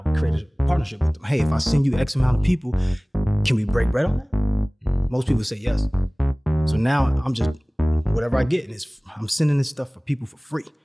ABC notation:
X:1
M:4/4
L:1/16
Q:"Swing 16ths" 1/4=112
K:Ebm
V:1 name="Analog synth bass" clef=bass
E,,3 z D,,2 z E,, z2 E,,2 B,,, z G,,, z | A,,,3 z G,,,2 z A,,, A,,,2 z G,,, B,,, z G,,, z | A,,,3 z G,,,2 z A,,, z2 A,,,2 G,,, z D,, z | E,,3 z D,,2 z E,, z2 E,,2 A,,, z D,, z |]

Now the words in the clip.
would create a partnership with them. Hey, if I send you X amount of people, can we break bread on that? Mm. Most people say yes. So now I'm just whatever I get, and it's I'm sending this stuff for people for free.